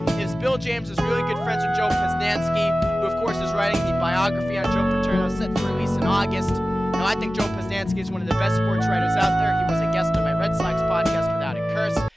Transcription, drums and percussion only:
0.07 kick, snare
0.99 kick
1.91 kick, snare
2.82 kick
3.74 kick, snare
4.65 kick
5.57 kick, snare
6.48 kick
7.40 kick, snare
8.31 kick
9.23 kick, snare
10.14 kick
11.05 kick, snare
11.97 kick

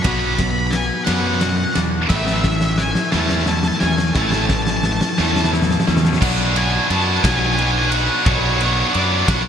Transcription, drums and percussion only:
0.04 kick, snare, ride
0.38 kick, snare, ride
0.73 snare, ride
1.07 snare, ride
1.41 snare, ride
1.75 snare, ride
2.10 kick, snare, crash
2.27 snare
2.44 kick, snare
2.61 snare
2.78 snare
2.95 snare
3.12 snare
3.29 snare
3.46 snare
3.63 snare
3.80 snare
3.98 snare
4.15 kick, snare
4.32 snare
4.49 kick, snare
4.67 snare
4.83 snare
5.01 snare
5.18 snare
5.36 snare
5.44 snare
5.53 snare
5.62 snare
5.71 snare
5.80 snare
5.88 snare
5.97 snare
6.05 snare
6.13 snare
6.22 kick, crash
6.56 ride
6.90 ride
7.24 kick, snare, ride
7.58 ride
7.92 ride
8.26 kick, ride
8.61 ride
8.94 ride
9.28 kick, snare, ride

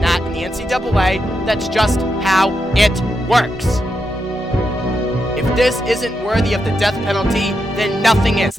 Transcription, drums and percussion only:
0.01 taiko
0.92 taiko
1.83 taiko
2.74 taiko
3.64 taiko
4.54 taiko
5.44 taiko
6.34 taiko
7.25 taiko
8.15 taiko

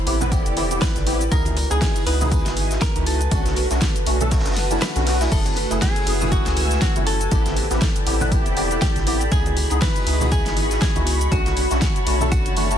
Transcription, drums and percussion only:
0.07 open hi-hat, tambourine
0.21 high conga, low conga, shaker
0.32 kick, closed hi-hat, tambourine, shaker
0.46 closed hi-hat, shaker
0.57 open hi-hat, tambourine, high conga
0.71 closed hi-hat, shaker
0.82 kick, snare, closed hi-hat, tambourine, shaker
0.96 snare, closed hi-hat, high conga, shaker
1.07 open hi-hat, tambourine
1.21 closed hi-hat, shaker
1.32 kick, closed hi-hat, tambourine, shaker
1.45 closed hi-hat, high conga, shaker
1.57 open hi-hat, tambourine
1.71 closed hi-hat, shaker
1.81 kick, snare, closed hi-hat, open hi-hat, high conga, shaker
1.96 closed hi-hat, shaker
2.07 open hi-hat, tambourine
2.21 high conga, low conga, shaker
2.32 kick, closed hi-hat, tambourine, shaker
2.46 snare, closed hi-hat, shaker
2.56 open hi-hat, tambourine, high conga
2.71 snare, closed hi-hat, shaker
2.81 kick, snare, closed hi-hat, tambourine, shaker
2.96 closed hi-hat, high conga, shaker
3.06 open hi-hat, tambourine
3.21 closed hi-hat, shaker
3.31 kick, closed hi-hat, tambourine, shaker
3.45 snare, closed hi-hat, high conga, shaker
3.56 open hi-hat, tambourine
3.71 snare, closed hi-hat, shaker
3.81 kick, snare, closed hi-hat, tambourine, high conga, shaker
3.96 closed hi-hat, shaker
4.06 open hi-hat, tambourine
4.21 closed hi-hat, high conga, low conga, shaker
4.31 kick, snare, closed hi-hat, open hi-hat, shaker
4.39 snare, open hi-hat
4.45 snare, closed hi-hat, open hi-hat, shaker
4.51 snare, open hi-hat
4.56 snare, open hi-hat, tambourine, high conga
4.71 closed hi-hat, shaker
4.81 snare, closed hi-hat, tambourine, shaker
4.96 snare, closed hi-hat, high conga, shaker
5.07 snare, open hi-hat
5.21 snare, closed hi-hat, open hi-hat, shaker
5.32 kick, closed hi-hat, crash, tambourine, shaker
5.45 closed hi-hat, high conga, shaker
5.56 open hi-hat, tambourine
5.71 closed hi-hat, shaker
5.82 kick, snare, closed hi-hat, open hi-hat, high conga, shaker
5.96 closed hi-hat, shaker
6.07 open hi-hat, tambourine
6.21 high conga, low conga, shaker
6.32 kick, closed hi-hat, tambourine, shaker
6.46 snare, closed hi-hat, shaker
6.57 open hi-hat, tambourine, high conga
6.71 snare, closed hi-hat, shaker
6.81 kick, snare, closed hi-hat, tambourine, shaker
6.96 closed hi-hat, high conga, shaker
7.07 open hi-hat, tambourine
7.21 closed hi-hat, shaker
7.31 kick, closed hi-hat, tambourine, shaker
7.46 snare, closed hi-hat, high conga, shaker
7.57 open hi-hat, tambourine
7.71 snare, closed hi-hat, shaker
7.81 kick, snare, closed hi-hat, tambourine, high conga, shaker
7.96 closed hi-hat, shaker
8.07 open hi-hat, tambourine
8.21 high conga, low conga, shaker
8.32 kick, closed hi-hat, tambourine, shaker
8.46 closed hi-hat, shaker
8.57 open hi-hat, tambourine, high conga
8.71 closed hi-hat, shaker
8.81 kick, snare, closed hi-hat, tambourine, shaker
8.96 snare, closed hi-hat, high conga, shaker
9.07 open hi-hat, tambourine
9.21 closed hi-hat, shaker
9.32 kick, closed hi-hat, tambourine, shaker
9.46 closed hi-hat, high conga, shaker
9.57 open hi-hat, tambourine
9.70 closed hi-hat, shaker
9.82 kick, snare, closed hi-hat, open hi-hat, high conga, shaker
9.96 closed hi-hat, shaker
10.07 open hi-hat, tambourine
10.21 high conga, low conga, shaker
10.32 kick, closed hi-hat, tambourine, shaker
10.46 snare, closed hi-hat, shaker
10.57 open hi-hat, tambourine, high conga
10.71 snare, closed hi-hat, shaker
10.82 kick, snare, closed hi-hat, tambourine, shaker
10.96 closed hi-hat, high conga, shaker
11.07 open hi-hat, tambourine
11.21 closed hi-hat, shaker
11.32 kick, closed hi-hat, tambourine, shaker
11.46 snare, closed hi-hat, high conga, shaker
11.57 open hi-hat, tambourine
11.71 snare, closed hi-hat, shaker
11.81 kick, snare, closed hi-hat, tambourine, high conga, shaker
11.96 closed hi-hat, shaker
12.06 open hi-hat, tambourine
12.20 high conga, low conga, shaker
12.32 kick, closed hi-hat, tambourine, shaker
12.46 closed hi-hat, shaker
12.57 open hi-hat, tambourine, high conga
12.71 closed hi-hat, shaker

